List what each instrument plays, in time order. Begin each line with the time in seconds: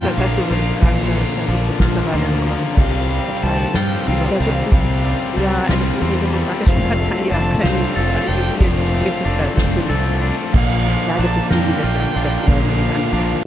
Already playing: distorted electric guitar A#2 D3 F3 A#3 F4, clean electric guitar D3 F3 A#3, harmonium D4 F4 A#4 F5, violin G5
0.16 fingered electric bass A#1, distorted electric guitar D3 F3 A#3 F4, violin F5, ride
0.49 fingered electric bass A#1, distorted electric guitar F3 A#3 F4, violin F5, ride
0.82 fingered electric bass A#1, distorted electric guitar A#2 D3 F3 A#3 F4, violin F5, kick, ride
1.15 clean electric guitar D3, distorted electric guitar F3 A#3 F4, ride
1.47 fingered electric bass A#1, distorted electric guitar D3 F3 A#3 F4, ride
1.80 fingered electric bass A#1, distorted electric guitar F3 A#3 F4, kick, snare, ride
2.12 fingered electric bass D2, distorted electric guitar D3 F3 A#3 F4, ride
2.44 distorted electric guitar F3 A#3 F4, ride
2.77 fingered electric bass C2, distorted electric guitar C3 G3 C4 F4, harmonium G4 C5 G5, violin F5, kick, crash
3.10 distorted electric guitar G3 C4 F4, ride
3.42 fingered electric bass C2, distorted electric guitar C3 G3 C4 F4, violin A5, ride
3.74 fingered electric bass G2, distorted electric guitar G3 C4 F4, violin G5, snare, ride
4.07 fingered electric bass C2, distorted electric guitar C3 G3 C4 F4, violin F5, ride
4.39 fingered electric bass C2, distorted electric guitar G3 C4 F4, violin F5, ride
4.72 fingered electric bass C2, distorted electric guitar C3 G3 C4 F4, harmonium A#4, violin F5, kick, ride
5.04 distorted electric guitar G3 C4 F4, ride
5.36 fingered electric bass C2, distorted electric guitar C3 G3 C4 F4, ride
5.68 fingered electric bass C2, distorted electric guitar G3 C4 F4, snare, ride
6.01 fingered electric bass E2, distorted electric guitar C3 G3 C4 F4, ride
6.33 distorted electric guitar G3 C4 F4, ride
6.65 fingered electric bass F1, distorted electric guitar F3 A3 C4 F4, harmonium D4 A4 C5 F5, violin F5, kick, crash
6.98 distorted electric guitar A3 C4 F4, ride
7.30 fingered electric bass F1, distorted electric guitar F3 A3 C4 F4, clean electric guitar D4, violin A5, ride
7.63 fingered electric bass C2, distorted electric guitar A3 C4 F4, clean electric guitar C5, violin F5, snare, ride
7.96 fingered electric bass F1, distorted electric guitar F3 A3 C4 F4, clean electric guitar A4, ride
8.27 fingered electric bass F1, distorted electric guitar C4 F4, clean electric guitar D4, violin G5, ride
8.31 distorted electric guitar A3
8.59 fingered electric bass F1, distorted electric guitar F3 A3 C4 F4, harmonium D5, violin F5, kick, ride
8.93 distorted electric guitar A3 C4 F4, ride
9.25 fingered electric bass F1, distorted electric guitar F3 A3 C4 F4, clean electric guitar D4, ride
9.57 fingered electric bass F1, distorted electric guitar A3 C4 F4, clean electric guitar C5, kick, snare, ride
9.89 fingered electric bass C2, distorted electric guitar F3 A3 C4 F4, clean electric guitar A4, ride
10.21 distorted electric guitar A3 C4 F4, clean electric guitar D4, ride
10.54 fingered electric bass A#1, distorted electric guitar A#2 D3 F3 A#3 D4 F4, harmonium F4 A#4, violin F5, kick, crash
10.86 clean electric guitar F3, distorted electric guitar F3 A#3 D4 F4, ride
11.18 fingered electric bass A#1, distorted electric guitar D3 F3 A#3 D4 F4, violin A5, ride
11.50 fingered electric bass F2, distorted electric guitar F3 A#3 D4 F4, clean electric guitar A#4, violin G5, snare, ride
11.82 fingered electric bass A#1, distorted electric guitar D3 F3 A#3 D4 F4, ride
12.15 fingered electric bass A#1, distorted electric guitar F3 A#3 D4 F4, ride
12.47 fingered electric bass A#1, distorted electric guitar A#2 D3 F3 A#3 D4 F4, violin F5, kick, ride
12.80 clean electric guitar F3, distorted electric guitar F3 A#3 D4 F4, ride
13.12 fingered electric bass A#1, distorted electric guitar D3 F3 A#3 D4 F4, ride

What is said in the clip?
das heißt, du würdest sagen, da, da gibt es mittlerweile einen Konsens, parteiübergreifend. Es, ja, also in den demokratischen Parteien ja. oder in den demokratischen Linien gibt es das natürlich. Klar gibt es die, die das alles wegleugnen und sagen, das gibt es